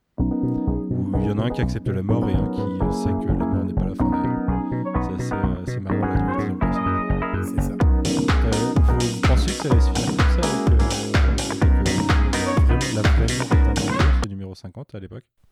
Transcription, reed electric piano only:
0, 0, Header, 1, 2, 480
1, 0, Start_track
1, 0, Key_signature, 5, "major"
1, 0, Tempo, 476190
1, 195, Time_signature, 4, 2, 24, 8
1, 14354, End_track
2, 0, Start_track
2, 0, Title_t, "Reed electric piano"
2, 0, Program_c, 0, 4
2, 189, Note_on_c, 0, 54, 85
2, 194, Note_on_c, 0, 59, 83
2, 197, Note_on_c, 0, 61, 80
2, 200, Note_on_c, 0, 63, 82
2, 205, Note_on_c, 0, 82, 97
2, 2067, Note_off_c, 0, 54, 0
2, 2070, Note_off_c, 0, 59, 0
2, 2071, Note_off_c, 0, 61, 0
2, 2073, Note_off_c, 0, 63, 0
2, 2075, Note_off_c, 0, 82, 0
2, 2105, Note_on_c, 0, 54, 76
2, 2107, Note_on_c, 0, 59, 69
2, 2113, Note_on_c, 0, 61, 70
2, 2115, Note_on_c, 0, 63, 73
2, 2119, Note_on_c, 0, 70, 88
2, 2785, Note_off_c, 0, 54, 0
2, 2786, Note_off_c, 0, 59, 0
2, 2789, Note_off_c, 0, 61, 0
2, 2790, Note_off_c, 0, 63, 0
2, 2792, Note_off_c, 0, 70, 0
2, 2825, Note_on_c, 0, 54, 85
2, 2831, Note_on_c, 0, 58, 82
2, 2834, Note_on_c, 0, 61, 79
2, 2837, Note_on_c, 0, 64, 82
2, 2840, Note_on_c, 0, 68, 97
2, 3985, Note_off_c, 0, 54, 0
2, 3988, Note_off_c, 0, 58, 0
2, 3990, Note_off_c, 0, 61, 0
2, 3991, Note_off_c, 0, 64, 0
2, 3993, Note_off_c, 0, 68, 0
2, 4027, Note_on_c, 0, 54, 90
2, 4030, Note_on_c, 0, 59, 85
2, 4034, Note_on_c, 0, 61, 84
2, 4039, Note_on_c, 0, 63, 83
2, 4042, Note_on_c, 0, 82, 104
2, 5906, Note_off_c, 0, 54, 0
2, 5908, Note_off_c, 0, 59, 0
2, 5910, Note_off_c, 0, 61, 0
2, 5912, Note_off_c, 0, 63, 0
2, 5914, Note_off_c, 0, 82, 0
2, 5943, Note_on_c, 0, 54, 83
2, 5948, Note_on_c, 0, 59, 76
2, 5951, Note_on_c, 0, 61, 76
2, 5957, Note_on_c, 0, 63, 72
2, 5960, Note_on_c, 0, 70, 89
2, 6624, Note_off_c, 0, 54, 0
2, 6626, Note_off_c, 0, 59, 0
2, 6628, Note_off_c, 0, 61, 0
2, 6631, Note_off_c, 0, 63, 0
2, 6633, Note_off_c, 0, 70, 0
2, 6663, Note_on_c, 0, 54, 92
2, 6670, Note_on_c, 0, 58, 78
2, 6674, Note_on_c, 0, 61, 84
2, 6677, Note_on_c, 0, 64, 81
2, 6680, Note_on_c, 0, 68, 99
2, 7824, Note_off_c, 0, 54, 0
2, 7828, Note_off_c, 0, 58, 0
2, 7829, Note_off_c, 0, 61, 0
2, 7831, Note_off_c, 0, 64, 0
2, 7833, Note_off_c, 0, 68, 0
2, 7865, Note_on_c, 0, 54, 92
2, 7868, Note_on_c, 0, 59, 84
2, 7874, Note_on_c, 0, 61, 84
2, 7878, Note_on_c, 0, 63, 83
2, 7882, Note_on_c, 0, 70, 103
2, 9745, Note_off_c, 0, 54, 0
2, 9747, Note_off_c, 0, 59, 0
2, 9749, Note_off_c, 0, 61, 0
2, 9751, Note_off_c, 0, 63, 0
2, 9754, Note_off_c, 0, 70, 0
2, 9788, Note_on_c, 0, 54, 84
2, 9793, Note_on_c, 0, 59, 74
2, 9796, Note_on_c, 0, 61, 74
2, 9801, Note_on_c, 0, 63, 75
2, 9804, Note_on_c, 0, 70, 87
2, 10467, Note_off_c, 0, 54, 0
2, 10469, Note_off_c, 0, 59, 0
2, 10471, Note_off_c, 0, 61, 0
2, 10473, Note_off_c, 0, 63, 0
2, 10475, Note_off_c, 0, 70, 0
2, 10507, Note_on_c, 0, 56, 88
2, 10511, Note_on_c, 0, 61, 83
2, 10514, Note_on_c, 0, 64, 81
2, 10518, Note_on_c, 0, 66, 84
2, 10523, Note_on_c, 0, 70, 97
2, 11666, Note_off_c, 0, 56, 0
2, 11668, Note_off_c, 0, 61, 0
2, 11669, Note_off_c, 0, 64, 0
2, 11672, Note_off_c, 0, 66, 0
2, 11674, Note_off_c, 0, 70, 0
2, 11703, Note_on_c, 0, 54, 95
2, 11708, Note_on_c, 0, 59, 86
2, 11711, Note_on_c, 0, 61, 84
2, 11714, Note_on_c, 0, 63, 88
2, 11719, Note_on_c, 0, 82, 102
2, 13584, Note_off_c, 0, 54, 0
2, 13587, Note_off_c, 0, 59, 0
2, 13588, Note_off_c, 0, 61, 0
2, 13590, Note_off_c, 0, 63, 0
2, 13592, Note_off_c, 0, 82, 0
2, 13621, Note_on_c, 0, 54, 83
2, 13627, Note_on_c, 0, 59, 75
2, 13631, Note_on_c, 0, 61, 78
2, 13634, Note_on_c, 0, 63, 76
2, 13637, Note_on_c, 0, 70, 92
2, 14303, Note_off_c, 0, 54, 0
2, 14306, Note_off_c, 0, 59, 0
2, 14308, Note_off_c, 0, 61, 0
2, 14309, Note_off_c, 0, 63, 0
2, 14311, Note_off_c, 0, 70, 0
2, 14354, End_track
0, 0, End_of_file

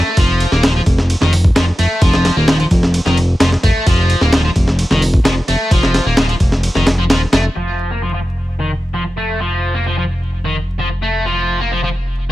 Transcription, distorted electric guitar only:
0, 0, Header, 1, 2, 480
1, 0, Start_track
1, 0, Tempo, 461538
1, 183, Time_signature, 4, 2, 24, 8
1, 12806, End_track
2, 0, Start_track
2, 0, Title_t, "Distorted electric guitar"
2, 0, Program_c, 0, 30
2, 0, Note_on_c, 0, 57, 76
2, 171, Note_off_c, 0, 57, 0
2, 183, Note_on_c, 0, 53, 99
2, 533, Note_off_c, 0, 53, 0
2, 542, Note_on_c, 0, 58, 99
2, 650, Note_off_c, 0, 58, 0
2, 657, Note_on_c, 0, 53, 78
2, 749, Note_off_c, 0, 53, 0
2, 789, Note_on_c, 0, 53, 73
2, 839, Note_off_c, 0, 53, 0
2, 1263, Note_on_c, 0, 51, 76
2, 1376, Note_off_c, 0, 51, 0
2, 1622, Note_on_c, 0, 53, 79
2, 1712, Note_off_c, 0, 53, 0
2, 1861, Note_on_c, 0, 57, 74
2, 2091, Note_off_c, 0, 57, 0
2, 2097, Note_on_c, 0, 53, 101
2, 2450, Note_off_c, 0, 53, 0
2, 2459, Note_on_c, 0, 58, 104
2, 2568, Note_off_c, 0, 58, 0
2, 2576, Note_on_c, 0, 53, 77
2, 2669, Note_off_c, 0, 53, 0
2, 2702, Note_on_c, 0, 53, 76
2, 2755, Note_off_c, 0, 53, 0
2, 3181, Note_on_c, 0, 51, 76
2, 3295, Note_off_c, 0, 51, 0
2, 3539, Note_on_c, 0, 53, 81
2, 3630, Note_off_c, 0, 53, 0
2, 3781, Note_on_c, 0, 57, 77
2, 4010, Note_off_c, 0, 57, 0
2, 4026, Note_on_c, 0, 53, 100
2, 4375, Note_off_c, 0, 53, 0
2, 4387, Note_on_c, 0, 58, 103
2, 4492, Note_off_c, 0, 58, 0
2, 4499, Note_on_c, 0, 53, 83
2, 4590, Note_off_c, 0, 53, 0
2, 4623, Note_on_c, 0, 53, 78
2, 4676, Note_off_c, 0, 53, 0
2, 5104, Note_on_c, 0, 51, 75
2, 5217, Note_off_c, 0, 51, 0
2, 5460, Note_on_c, 0, 53, 78
2, 5551, Note_off_c, 0, 53, 0
2, 5704, Note_on_c, 0, 57, 77
2, 5932, Note_off_c, 0, 57, 0
2, 5945, Note_on_c, 0, 53, 101
2, 6294, Note_off_c, 0, 53, 0
2, 6304, Note_on_c, 0, 58, 99
2, 6411, Note_off_c, 0, 58, 0
2, 6419, Note_on_c, 0, 53, 81
2, 6510, Note_off_c, 0, 53, 0
2, 6542, Note_on_c, 0, 53, 74
2, 6595, Note_off_c, 0, 53, 0
2, 7022, Note_on_c, 0, 51, 77
2, 7136, Note_off_c, 0, 51, 0
2, 7262, Note_on_c, 0, 53, 77
2, 7315, Note_off_c, 0, 53, 0
2, 7382, Note_on_c, 0, 53, 82
2, 7493, Note_off_c, 0, 53, 0
2, 7619, Note_on_c, 0, 57, 102
2, 7731, Note_off_c, 0, 57, 0
2, 7865, Note_on_c, 0, 53, 96
2, 8214, Note_off_c, 0, 53, 0
2, 8226, Note_on_c, 0, 58, 94
2, 8332, Note_off_c, 0, 58, 0
2, 8343, Note_on_c, 0, 53, 73
2, 8432, Note_off_c, 0, 53, 0
2, 8465, Note_on_c, 0, 53, 72
2, 8517, Note_off_c, 0, 53, 0
2, 8940, Note_on_c, 0, 51, 69
2, 9055, Note_off_c, 0, 51, 0
2, 9296, Note_on_c, 0, 53, 73
2, 9389, Note_off_c, 0, 53, 0
2, 9536, Note_on_c, 0, 57, 70
2, 9768, Note_off_c, 0, 57, 0
2, 9777, Note_on_c, 0, 53, 93
2, 10130, Note_off_c, 0, 53, 0
2, 10135, Note_on_c, 0, 58, 92
2, 10246, Note_off_c, 0, 58, 0
2, 10261, Note_on_c, 0, 53, 72
2, 10351, Note_off_c, 0, 53, 0
2, 10381, Note_on_c, 0, 53, 72
2, 10435, Note_off_c, 0, 53, 0
2, 10866, Note_on_c, 0, 51, 68
2, 10978, Note_off_c, 0, 51, 0
2, 11225, Note_on_c, 0, 53, 74
2, 11314, Note_off_c, 0, 53, 0
2, 11462, Note_on_c, 0, 57, 72
2, 11691, Note_off_c, 0, 57, 0
2, 11703, Note_on_c, 0, 53, 94
2, 12054, Note_off_c, 0, 53, 0
2, 12067, Note_on_c, 0, 58, 97
2, 12172, Note_off_c, 0, 58, 0
2, 12184, Note_on_c, 0, 53, 77
2, 12273, Note_off_c, 0, 53, 0
2, 12312, Note_on_c, 0, 53, 70
2, 12360, Note_off_c, 0, 53, 0
2, 12806, End_track
0, 0, End_of_file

